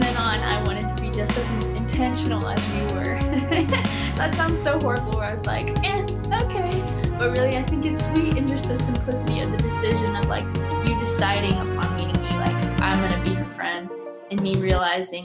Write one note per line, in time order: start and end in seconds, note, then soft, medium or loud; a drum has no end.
0.00 1.89 D#3 medium
0.00 4.45 F#3 medium
0.00 1.89 A#3 medium
0.00 1.91 B3 medium
0.00 0.21 F#4 loud
0.00 4.45 F#4 medium
0.00 0.08 B4 medium
0.00 snare loud
0.00 closed hi-hat soft
0.18 0.32 F#1 medium
0.18 closed hi-hat soft
0.34 0.48 B1 medium
0.34 1.17 F#4 loud
0.34 0.40 A#4 medium
0.34 closed hi-hat medium
0.50 0.64 B1 medium
0.50 0.61 F#4 medium
0.50 closed hi-hat medium
0.66 0.77 D#4 medium
0.66 kick loud
0.66 closed hi-hat soft
0.82 0.96 B1 medium
0.82 closed hi-hat soft
0.98 1.12 B1 medium
0.98 1.08 F#4 loud
0.98 closed hi-hat medium
1.13 1.28 B1 medium
1.13 1.29 A#4 medium
1.13 closed hi-hat soft
1.29 1.44 B1 loud
1.29 1.75 F#4 medium
1.29 1.36 B4 medium
1.29 snare loud
1.29 closed hi-hat soft
1.45 1.60 B1 medium
1.45 closed hi-hat soft
1.61 1.76 B1 medium
1.61 1.68 A#4 medium
1.61 closed hi-hat medium
1.77 1.91 B1 medium
1.77 1.88 F#4 medium
1.77 closed hi-hat medium
1.93 2.07 F#1 loud
1.93 4.46 A#2 medium
1.93 4.46 C#3 medium
1.93 4.46 C#4 medium
1.93 2.04 C#4 medium
1.93 2.39 D#4 medium
1.93 kick loud
1.93 closed hi-hat medium
2.09 2.23 F#1 medium
2.09 closed hi-hat soft
2.25 2.39 F#2 medium
2.25 2.36 F#4 loud
2.25 closed hi-hat medium
2.41 2.55 F#1 medium
2.41 2.56 A#4 medium
2.41 closed hi-hat medium
2.57 2.71 F#1 loud
2.57 4.36 C#4 loud
2.57 2.64 C#5 medium
2.57 snare loud
2.57 closed hi-hat medium
2.73 2.87 C#2 medium
2.73 closed hi-hat soft
2.89 3.03 F#1 medium
2.89 2.96 A#4 medium
2.89 closed hi-hat medium
3.05 3.19 F#1 medium
3.05 3.16 F#4 medium
3.05 closed hi-hat medium
3.21 3.35 F#1 loud
3.21 3.32 C#4 medium
3.21 kick loud
3.21 closed hi-hat soft
3.37 3.51 F#1 medium
3.37 closed hi-hat soft
3.53 3.67 F#1 medium
3.53 3.64 F#4 loud
3.53 closed hi-hat medium
3.69 3.83 F#2 medium
3.69 3.84 A#4 medium
3.69 snare soft
3.69 closed hi-hat medium
3.85 3.99 F#1 loud
3.85 3.91 C#5 medium
3.85 snare loud
3.85 closed hi-hat medium
4.01 4.15 C#2 medium
4.01 closed hi-hat soft
4.17 4.31 F#1 medium
4.17 4.23 A#4 medium
4.17 closed hi-hat medium
4.17 high tom medium
4.33 4.47 F#1 medium
4.33 4.44 F#4 medium
4.33 snare medium
4.33 closed hi-hat medium
4.49 4.63 G#1 loud
4.49 12.11 D#3 medium
4.49 12.11 F#3 medium
4.49 9.55 G#3 medium
4.49 9.55 B3 medium
4.49 4.60 D#4 medium
4.49 5.32 G#4 loud
4.49 12.11 G#4 medium
4.49 kick medium
4.49 closed hi-hat medium
4.49 mid tom soft
4.65 4.79 G#1 medium
4.65 closed hi-hat soft
4.81 4.95 G#2 medium
4.81 4.92 F#4 loud
4.81 closed hi-hat medium
4.97 5.11 G#1 medium
4.97 5.12 G#4 medium
4.97 closed hi-hat medium
4.97 mid tom soft
5.12 5.27 G#1 loud
5.12 5.19 B4 medium
5.12 kick medium
5.12 closed hi-hat medium
5.28 5.43 F#1 medium
5.28 closed hi-hat soft
5.44 5.58 G#1 medium
5.44 5.51 G#4 medium
5.44 6.28 G#4 loud
5.44 closed hi-hat medium
5.44 mid tom soft
5.60 5.74 G#1 medium
5.60 5.71 F#4 medium
5.60 closed hi-hat medium
5.76 5.90 G#1 loud
5.76 5.87 D#4 medium
5.76 kick loud
5.76 closed hi-hat medium
5.76 mid tom medium
5.92 6.06 G#1 medium
5.92 closed hi-hat soft
6.08 6.22 G#1 medium
6.08 6.19 F#4 loud
6.08 closed hi-hat medium
6.24 6.38 G#1 medium
6.24 6.39 G#4 medium
6.24 closed hi-hat medium
6.40 6.54 G#1 loud
6.40 6.86 F#4 medium
6.40 6.47 B4 medium
6.40 kick medium
6.40 closed hi-hat medium
6.56 6.70 G#1 medium
6.56 closed hi-hat soft
6.72 6.86 G#1 medium
6.72 6.79 G#4 medium
6.72 closed hi-hat medium
6.72 mid tom medium
6.88 7.02 G#1 medium
6.88 6.99 F#4 medium
6.88 closed hi-hat medium
7.04 7.18 G#1 loud
7.04 7.15 D#4 medium
7.04 7.50 F4 medium
7.04 kick loud
7.04 closed hi-hat medium
7.04 mid tom medium
7.20 7.34 G#1 medium
7.20 closed hi-hat soft
7.36 7.50 G#2 medium
7.36 7.47 F#4 loud
7.36 closed hi-hat loud
7.52 7.66 G#1 medium
7.52 7.67 G#4 medium
7.52 closed hi-hat medium
7.68 7.82 G#1 loud
7.68 9.47 D#4 loud
7.68 7.74 B4 medium
7.68 kick loud
7.68 closed hi-hat medium
7.84 7.98 F#1 medium
7.84 closed hi-hat soft
8.00 8.14 G#1 medium
8.00 8.06 G#4 medium
8.00 closed hi-hat medium
8.00 mid tom medium
8.16 8.30 G#1 medium
8.16 8.27 F#4 medium
8.16 closed hi-hat medium
8.32 8.46 G#1 loud
8.32 8.43 D#4 medium
8.32 kick loud
8.32 closed hi-hat medium
8.32 mid tom medium
8.48 8.62 G#1 medium
8.48 closed hi-hat soft
8.64 8.78 G#1 medium
8.64 8.74 F#4 loud
8.64 closed hi-hat medium
8.79 8.94 G#1 medium
8.79 8.95 G#4 medium
8.79 closed hi-hat medium
8.79 mid tom medium
8.95 9.09 G#1 loud
8.95 9.02 B4 medium
8.95 kick medium
8.95 closed hi-hat medium
9.11 9.25 G#1 medium
9.11 closed hi-hat soft
9.27 9.41 G#1 medium
9.27 9.34 G#4 medium
9.27 closed hi-hat loud
9.27 mid tom medium
9.43 9.57 G#1 medium
9.43 9.54 F#4 medium
9.43 closed hi-hat medium
9.59 9.73 F#1 loud
9.59 12.12 A#3 medium
9.59 9.70 C#4 medium
9.59 12.12 C#4 medium
9.59 10.42 A#4 loud
9.59 kick loud
9.59 closed hi-hat medium
9.59 mid tom medium
9.75 9.89 F#1 medium
9.75 closed hi-hat soft
9.91 10.05 F#2 medium
9.91 10.02 D#4 loud
9.91 closed hi-hat loud
9.91 mid tom medium
10.07 10.21 F#1 medium
10.07 10.22 F#4 medium
10.07 closed hi-hat medium
10.23 10.37 F#1 loud
10.23 10.30 A#4 medium
10.23 kick loud
10.23 closed hi-hat medium
10.23 mid tom medium
10.39 10.53 F#1 medium
10.39 closed hi-hat soft
10.55 10.69 F#1 medium
10.55 10.62 F#4 medium
10.55 11.38 A#4 loud
10.55 closed hi-hat medium
10.55 mid tom medium
10.71 10.85 F#1 medium
10.71 10.82 D#4 medium
10.71 closed hi-hat medium
10.87 11.01 F#1 loud
10.87 10.98 C#4 medium
10.87 kick loud
10.87 closed hi-hat medium
10.87 mid tom medium
11.03 11.17 F#1 medium
11.03 closed hi-hat soft
11.19 11.33 F#1 medium
11.19 11.30 D#4 loud
11.19 closed hi-hat medium
11.19 mid tom medium
11.35 11.49 F#1 medium
11.35 11.50 F#4 medium
11.35 closed hi-hat medium
11.51 11.65 F#1 loud
11.51 11.97 F#4 medium
11.51 11.57 A#4 medium
11.51 kick medium
11.51 closed hi-hat medium
11.51 mid tom medium
11.67 11.81 F#1 medium
11.67 closed hi-hat soft
11.83 11.97 F#1 medium
11.83 11.89 F#4 medium
11.83 closed hi-hat medium
11.83 mid tom medium
11.99 12.13 F#1 medium
11.99 12.10 D#4 medium
11.99 closed hi-hat medium
12.15 12.29 A#1 loud
12.15 13.41 A#2 medium
12.15 13.41 D3 medium
12.15 13.41 F3 medium
12.15 12.26 D4 medium
12.15 13.41 D4 medium
12.15 12.60 F4 medium
12.15 13.41 F4 medium
12.15 kick medium
12.15 closed hi-hat medium
12.15 mid tom medium
12.30 12.45 A#1 medium
12.30 closed hi-hat soft
12.30 mid tom medium
12.46 12.61 A#2 medium
12.46 12.57 F4 loud
12.46 closed hi-hat medium
12.46 mid tom medium
12.62 12.76 A#1 medium
12.62 12.78 A#4 medium
12.62 closed hi-hat medium
12.62 mid tom medium
12.78 12.92 A#1 loud
12.78 13.42 D4 loud
12.78 12.85 D5 medium
12.78 kick loud
12.78 closed hi-hat medium
12.78 mid tom medium
12.94 13.08 G#1 medium
12.94 closed hi-hat soft
12.94 mid tom medium
13.10 13.24 A#1 medium
13.10 13.17 A#4 medium
13.10 closed hi-hat medium
13.10 mid tom medium
13.26 13.40 A#1 medium
13.26 13.37 F4 medium
13.26 closed hi-hat medium
13.26 mid tom medium
13.42 13.53 D4 medium
13.74 13.85 F4 loud
13.90 14.05 A#4 medium
14.06 14.13 D5 medium
14.38 14.45 A#4 medium
14.38 high tom medium
14.54 14.65 F4 medium
14.54 mid tom medium
14.70 14.79 C#2 loud
14.70 14.79 G#2 medium
14.70 14.79 C#3 medium
14.70 14.79 F#3 medium
14.70 14.79 C#4 medium
14.70 14.79 G#4 loud
14.70 kick loud
14.70 closed hi-hat medium
14.70 crash loud
14.70 shaker soft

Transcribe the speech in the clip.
then on, I wanted to be just as intentional as you were. so that sounds so horrible, where I was like, eh, okay. But really, I think it's sweet and just the simplicity of the decision of like you deciding upon meeting me, like, I'm going to be her friend, and me realizing,